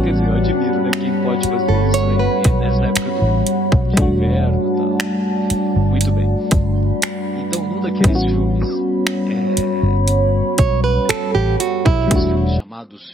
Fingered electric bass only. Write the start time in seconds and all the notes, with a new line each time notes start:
Already playing: A1
1.44 muted fingered electric bass stroke
1.69 G1
2.45 B1
2.96 muted fingered electric bass stroke
3.21 A1
3.72 B1
3.97 E1
5.50 muted fingered electric bass stroke
5.76 G1
6.52 G1
8.04 A1
9.57 muted fingered electric bass stroke
9.83 G1
10.59 B1
11.10 muted fingered electric bass stroke
11.35 A1
11.86 B1
12.11 E1